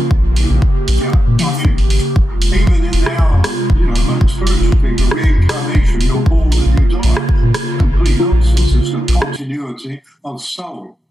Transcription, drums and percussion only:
0.11 kick
0.36 open hi-hat
0.62 kick
0.88 open hi-hat
1.13 kick
1.39 open hi-hat
1.65 kick
1.78 open hi-hat
1.90 open hi-hat
2.16 kick
2.42 open hi-hat
2.67 kick
2.93 open hi-hat
3.06 cross-stick
3.19 kick
3.44 cross-stick, open hi-hat
3.70 kick
3.95 open hi-hat
4.21 kick
4.47 open hi-hat
4.72 kick
4.98 open hi-hat
5.11 cross-stick
5.24 kick
5.49 cross-stick, open hi-hat
5.75 kick
6.01 open hi-hat
6.26 kick
6.52 open hi-hat
6.77 kick
7.03 open hi-hat
7.17 cross-stick
7.29 kick
7.54 cross-stick, open hi-hat
7.80 kick
8.06 open hi-hat
8.57 open hi-hat
9.08 open hi-hat
9.22 cross-stick

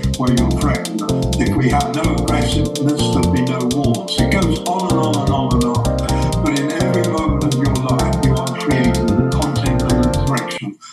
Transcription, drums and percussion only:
0.03 closed hi-hat
0.14 closed hi-hat
0.27 closed hi-hat
0.37 closed hi-hat
0.51 closed hi-hat
0.61 closed hi-hat
0.75 closed hi-hat
0.85 closed hi-hat
0.99 closed hi-hat
1.09 closed hi-hat
1.22 closed hi-hat
1.33 closed hi-hat
1.46 closed hi-hat
1.70 closed hi-hat
1.80 closed hi-hat
1.94 closed hi-hat
2.04 closed hi-hat
2.18 closed hi-hat
2.28 closed hi-hat
2.42 closed hi-hat
2.52 closed hi-hat
2.65 closed hi-hat
2.75 closed hi-hat
2.89 closed hi-hat
2.99 closed hi-hat
3.13 closed hi-hat
3.23 closed hi-hat
3.37 closed hi-hat
3.47 closed hi-hat
3.60 closed hi-hat
3.71 closed hi-hat
3.84 closed hi-hat
3.94 closed hi-hat
4.08 closed hi-hat
4.18 closed hi-hat
4.31 closed hi-hat, tambourine, high conga
4.42 closed hi-hat
4.56 closed hi-hat, tambourine
4.66 closed hi-hat
4.79 closed hi-hat, tambourine
4.90 closed hi-hat, high conga
5.03 closed hi-hat, tambourine
5.14 closed hi-hat
5.27 closed hi-hat
5.51 closed hi-hat, tambourine, high conga
5.61 closed hi-hat, tambourine
5.75 closed hi-hat, tambourine, low conga
5.85 closed hi-hat
5.99 closed hi-hat
6.09 closed hi-hat
6.22 closed hi-hat, tambourine, high conga
6.32 closed hi-hat
6.46 closed hi-hat
6.56 closed hi-hat, tambourine
6.70 closed hi-hat, tambourine
6.80 closed hi-hat, high conga
6.94 closed hi-hat, tambourine
7.04 closed hi-hat
7.18 closed hi-hat
7.41 closed hi-hat, tambourine, high conga
7.51 closed hi-hat, tambourine
7.64 closed hi-hat, tambourine, low conga
7.75 closed hi-hat
7.89 closed hi-hat, tambourine
7.99 closed hi-hat
8.12 closed hi-hat, tambourine, high conga
8.23 closed hi-hat
8.36 closed hi-hat, tambourine
8.47 closed hi-hat, tambourine
8.60 closed hi-hat, tambourine
8.70 closed hi-hat, high conga
8.84 closed hi-hat, tambourine
8.95 closed hi-hat
9.08 closed hi-hat, tambourine
9.31 closed hi-hat, tambourine, high conga
9.42 closed hi-hat, tambourine
9.56 closed hi-hat, tambourine, low conga
9.66 closed hi-hat
9.79 closed hi-hat, tambourine
9.90 closed hi-hat
10.03 closed hi-hat, tambourine, high conga
10.14 closed hi-hat
10.27 closed hi-hat, tambourine
10.37 closed hi-hat, tambourine
10.51 closed hi-hat, tambourine

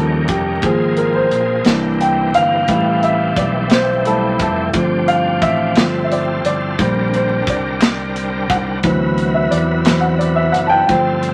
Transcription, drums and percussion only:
0.28 kick, closed hi-hat
0.62 kick, closed hi-hat
0.97 closed hi-hat
1.31 closed hi-hat
1.65 snare, closed hi-hat
2.01 closed hi-hat
2.34 closed hi-hat
2.68 kick, closed hi-hat
3.03 closed hi-hat
3.36 kick, closed hi-hat
3.70 snare, closed hi-hat
4.05 closed hi-hat
4.39 kick, closed hi-hat
4.73 kick, closed hi-hat
5.08 closed hi-hat
5.42 kick, closed hi-hat
5.76 snare, closed hi-hat
6.12 closed hi-hat
6.45 closed hi-hat
6.79 kick, closed hi-hat
7.14 closed hi-hat
7.47 kick, closed hi-hat
7.81 snare, clap, closed hi-hat
8.16 closed hi-hat
8.50 kick, closed hi-hat
8.83 kick, closed hi-hat
9.18 closed hi-hat
9.52 closed hi-hat
9.85 snare, clap, closed hi-hat
10.21 closed hi-hat
10.54 closed hi-hat
10.89 kick, closed hi-hat
11.23 closed hi-hat

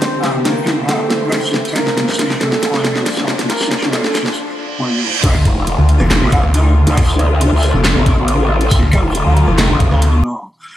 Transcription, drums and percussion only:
0.02 snare, closed hi-hat
0.24 snare, closed hi-hat
0.45 snare, closed hi-hat
0.67 snare, closed hi-hat
0.89 snare, closed hi-hat
1.10 snare, closed hi-hat
1.32 snare, closed hi-hat
1.54 snare
1.65 closed hi-hat
1.76 snare, closed hi-hat
1.87 snare
1.97 snare, closed hi-hat
2.09 snare
2.19 snare, closed hi-hat
2.30 snare
2.41 snare, closed hi-hat
2.52 snare
2.63 snare, closed hi-hat
2.74 snare
2.84 snare, closed hi-hat
2.96 snare
3.06 snare, closed hi-hat
3.17 snare
3.28 snare
3.39 snare, closed hi-hat
3.50 snare, closed hi-hat
3.61 snare
3.71 snare, closed hi-hat
3.83 snare
3.93 snare, closed hi-hat
4.04 snare
4.15 snare, closed hi-hat
4.26 snare
5.24 kick, closed hi-hat, crash
5.45 kick, closed hi-hat
5.67 closed hi-hat
5.89 closed hi-hat
6.00 cross-stick
6.11 snare, clap, closed hi-hat
6.32 kick, closed hi-hat
6.43 cross-stick
6.54 closed hi-hat
6.87 closed hi-hat
6.97 kick, closed hi-hat
7.19 cross-stick, closed hi-hat
7.41 closed hi-hat
7.63 closed hi-hat
7.84 snare, clap, closed hi-hat
8.06 kick, closed hi-hat
8.28 closed hi-hat
8.61 closed hi-hat
8.71 kick, closed hi-hat
8.93 kick, closed hi-hat
9.15 closed hi-hat
9.37 closed hi-hat
9.48 cross-stick
9.58 snare, clap, closed hi-hat
9.80 kick, closed hi-hat
9.91 cross-stick
10.02 closed hi-hat

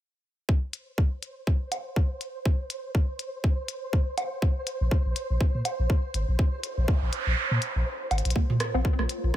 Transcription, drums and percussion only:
0.49 kick
0.73 closed hi-hat
0.98 kick
1.23 closed hi-hat
1.47 kick
1.72 closed hi-hat, low woodblock
1.96 kick
2.21 closed hi-hat
2.46 kick
2.70 closed hi-hat
2.95 kick
3.19 closed hi-hat
3.44 kick
3.68 closed hi-hat
3.93 kick
4.18 closed hi-hat, low woodblock
4.42 kick
4.67 closed hi-hat
4.91 kick
5.16 closed hi-hat
5.41 kick
5.65 closed hi-hat, low woodblock
5.90 kick
6.14 closed hi-hat
6.39 kick
6.63 closed hi-hat
6.88 kick
7.13 closed hi-hat
7.62 closed hi-hat
8.11 closed hi-hat, low woodblock
8.18 closed hi-hat
8.25 closed hi-hat
8.30 closed hi-hat
8.36 kick
8.50 mid tom
8.60 cross-stick, closed hi-hat
8.74 low woodblock
8.85 kick
8.99 cross-stick
9.09 closed hi-hat

